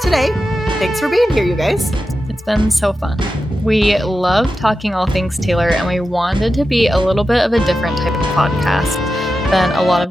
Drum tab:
SD |----o-----------|----o-----------|----o-----------|----o-----------|
T2 |--o--------o----|------o---------|--o--------o----|------o---------|
FT |o--o-o---o-o-o--|o--o-o---o-o-o--|o--o-o---o-o-o--|o--o-o---o-o-o--|
BD |o---o---o---o---|o---o---o---o---|o---o---o---o---|o---o---o---o---|